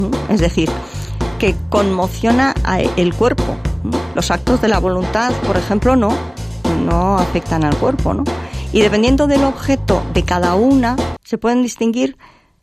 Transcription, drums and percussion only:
0.12 snare, closed hi-hat
0.39 kick, closed hi-hat
0.66 snare, closed hi-hat
0.94 closed hi-hat
1.21 kick, snare, closed hi-hat
1.47 kick, closed hi-hat
1.75 snare, closed hi-hat
2.02 closed hi-hat
2.30 snare, closed hi-hat
2.56 kick, closed hi-hat
2.84 snare, closed hi-hat
2.98 snare
3.12 closed hi-hat
3.38 kick, snare, closed hi-hat
3.65 kick, closed hi-hat
3.92 snare, closed hi-hat
4.19 closed hi-hat
4.33 closed hi-hat
4.47 kick, snare, closed hi-hat
4.74 kick, closed hi-hat
5.02 snare
5.29 snare
5.42 snare
5.56 kick, snare, closed hi-hat
5.82 kick, closed hi-hat
6.09 snare, closed hi-hat
6.37 closed hi-hat
6.50 closed hi-hat
6.64 snare, closed hi-hat
6.91 kick, closed hi-hat
7.17 snare, closed hi-hat
7.32 snare
7.46 closed hi-hat
7.71 kick, snare, closed hi-hat
7.98 kick, closed hi-hat
8.26 snare, closed hi-hat
8.53 closed hi-hat
8.66 closed hi-hat
8.80 snare, closed hi-hat
9.07 kick, closed hi-hat
9.34 snare, closed hi-hat
9.63 closed hi-hat
9.89 kick, snare, closed hi-hat
10.15 kick, closed hi-hat
10.42 snare, closed hi-hat
10.70 closed hi-hat
10.83 closed hi-hat
10.98 snare, closed hi-hat

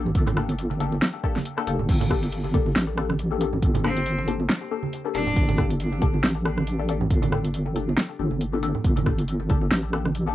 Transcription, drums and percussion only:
0.06 low conga
0.15 kick, closed hi-hat
0.26 cross-stick, closed hi-hat, muted conga, high conga, low conga
0.37 cross-stick, low conga
0.49 closed hi-hat, muted conga
0.58 closed hi-hat
0.71 muted conga
0.80 open hi-hat, high conga
0.92 muted conga
1.02 snare, closed hi-hat
1.24 kick
1.36 snare, high conga
1.45 closed hi-hat
1.58 cross-stick
1.67 open hi-hat
1.79 low conga
1.89 kick, closed hi-hat, crash
2.01 closed hi-hat, high conga, low conga
2.10 kick, cross-stick, low conga
2.23 closed hi-hat, muted conga
2.32 closed hi-hat
2.44 muted conga
2.54 kick, closed hi-hat, high conga
2.66 muted conga
2.76 snare, closed hi-hat
2.98 cross-stick
3.09 cross-stick, high conga
3.19 closed hi-hat
3.41 open hi-hat
3.53 low conga
3.63 kick, closed hi-hat
3.75 closed hi-hat, muted conga, high conga, low conga
3.85 cross-stick, low conga
3.97 closed hi-hat, muted conga
4.06 closed hi-hat
4.19 muted conga
4.27 closed hi-hat, high conga
4.40 muted conga
4.50 snare, closed hi-hat
4.83 high conga
4.93 closed hi-hat
5.15 open hi-hat
5.27 low conga
5.37 kick, closed hi-hat
5.49 closed hi-hat, high conga, low conga
5.58 kick, cross-stick, low conga
5.71 closed hi-hat, muted conga
5.80 closed hi-hat
5.93 muted conga
6.02 kick, closed hi-hat, high conga
6.14 muted conga
6.24 snare, closed hi-hat
6.45 cross-stick
6.57 cross-stick, high conga
6.67 closed hi-hat
6.89 open hi-hat
7.01 low conga
7.11 kick, closed hi-hat
7.22 closed hi-hat, muted conga, high conga, low conga
7.32 cross-stick, low conga
7.45 closed hi-hat, muted conga
7.54 closed hi-hat
7.66 muted conga
7.76 closed hi-hat, high conga
7.89 muted conga
7.97 snare, closed hi-hat
8.31 high conga
8.41 closed hi-hat
8.63 open hi-hat
8.75 low conga
8.84 kick, closed hi-hat
8.97 closed hi-hat, high conga, low conga
9.06 kick, cross-stick, low conga
9.19 closed hi-hat, muted conga
9.28 closed hi-hat
9.40 muted conga
9.50 kick, closed hi-hat, high conga
9.61 muted conga
9.71 snare, closed hi-hat
9.93 cross-stick
10.05 cross-stick, high conga
10.15 closed hi-hat

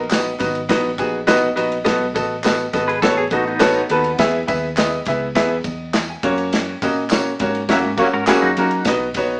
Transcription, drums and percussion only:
0.10 snare, clap, ride, tambourine
0.39 kick, snare, ride, tambourine
0.55 ride
0.69 kick, snare, ride
0.98 kick, ride, tambourine
1.28 snare, clap, ride, tambourine
1.57 ride, tambourine
1.72 ride
1.86 kick, snare, ride, tambourine
2.16 kick, ride, tambourine
2.44 snare, clap, ride, tambourine
2.73 kick, snare, ride, tambourine
2.89 ride
3.02 kick, snare, ride
3.30 kick, ride, tambourine
3.60 snare, clap, ride, tambourine
3.89 ride
4.04 ride
4.18 kick, snare, ride, tambourine
4.48 kick, ride, tambourine
4.77 snare, clap, ride, tambourine
5.05 kick, snare, ride, tambourine
5.35 kick, snare, ride
5.64 kick, ride, tambourine
5.94 snare, clap, ride, tambourine
6.23 kick, ride
6.38 ride
6.53 snare, ride, tambourine
6.82 kick, ride, tambourine
7.10 snare, clap, ride, tambourine
7.39 kick, ride, tambourine
7.55 ride
7.69 kick, snare, ride
7.98 kick, ride, tambourine
8.27 snare, clap, ride, tambourine
8.57 ride, tambourine
8.71 ride
8.85 kick, snare, ride, tambourine
9.14 kick, ride, tambourine

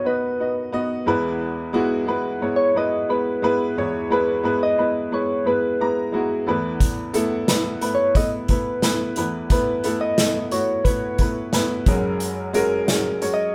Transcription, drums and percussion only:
6.80 kick, closed hi-hat
7.14 closed hi-hat
7.48 snare, closed hi-hat
7.81 closed hi-hat
8.15 kick, closed hi-hat
8.48 kick, closed hi-hat
8.82 snare, closed hi-hat
9.16 closed hi-hat
9.50 kick, closed hi-hat
9.84 closed hi-hat
10.18 snare, closed hi-hat
10.51 closed hi-hat
10.85 kick, closed hi-hat
11.18 kick, closed hi-hat
11.53 snare, closed hi-hat
11.86 kick, closed hi-hat
12.20 closed hi-hat
12.54 closed hi-hat
12.88 snare, closed hi-hat
13.22 closed hi-hat

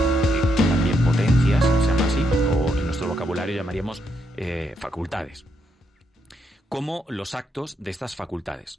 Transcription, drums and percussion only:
0.23 kick, ride
0.43 kick
0.57 snare, hi-hat pedal, ride
0.80 snare
0.93 kick, ride
1.13 snare, ride
1.28 kick, ride
1.64 snare, ride
1.83 ride
1.98 snare, hi-hat pedal, ride
2.33 kick, ride
2.53 kick, ride
2.68 kick, ride
3.03 ride
3.36 snare, hi-hat pedal, ride
3.58 snare
3.71 kick, ride
3.92 snare, ride
4.07 kick, ride
4.42 snare, ride
4.62 ride
4.76 snare, hi-hat pedal, ride
5.11 kick, ride
5.32 kick, ride
5.46 kick, ride
5.81 kick, ride
6.01 kick, ride
6.14 snare, hi-hat pedal, ride
6.50 snare, ride
6.71 snare, ride

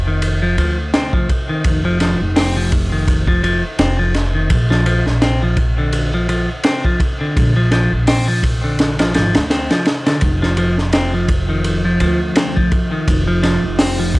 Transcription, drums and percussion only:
0.22 ride
0.58 ride
0.94 snare, ride
1.13 kick
1.29 kick, ride
1.64 kick, ride
2.00 snare, ride
2.36 snare, open hi-hat
2.72 kick, ride
3.08 kick, ride
3.27 kick
3.44 ride
3.79 snare, ride
4.14 snare, ride
4.50 kick, ride
4.71 snare
4.86 ride
5.06 snare
5.22 snare, ride
5.57 kick, ride
5.93 ride
6.29 ride
6.64 snare, ride
6.85 kick
7.00 kick, ride
7.37 kick, ride
7.71 snare, ride
8.07 snare, open hi-hat
8.43 kick, ride
8.79 snare, ride
8.99 snare, ride
9.14 snare, ride
9.35 snare, ride
9.50 snare, ride
9.71 snare, ride
9.85 snare, ride
10.06 snare, ride
10.21 kick, ride
10.43 snare
10.57 ride
10.78 snare
10.93 snare, ride
11.28 kick, ride
11.64 ride
12.00 ride
12.36 snare, ride
12.57 kick
12.72 kick, ride
13.08 kick, ride
13.43 snare, ride
13.79 snare, open hi-hat
14.14 kick, ride

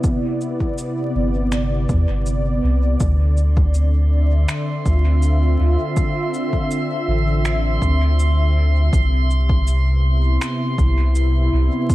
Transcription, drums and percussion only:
0.04 kick, cabasa
0.41 cabasa
0.60 kick
0.78 cabasa
1.52 finger snap, cabasa
1.89 kick, cabasa
2.26 cabasa
3.00 kick, cabasa
3.37 cabasa
3.57 kick
3.74 cabasa
4.48 finger snap, cabasa
4.86 kick, cabasa
5.22 cabasa
5.97 kick, cabasa
6.34 cabasa
6.53 kick
6.71 cabasa
7.45 finger snap, cabasa
7.82 kick, cabasa
8.19 cabasa
8.93 kick, cabasa
9.30 cabasa
9.49 kick
9.67 cabasa
10.41 finger snap, cabasa
10.78 kick, cabasa
11.15 cabasa
11.90 kick, cabasa

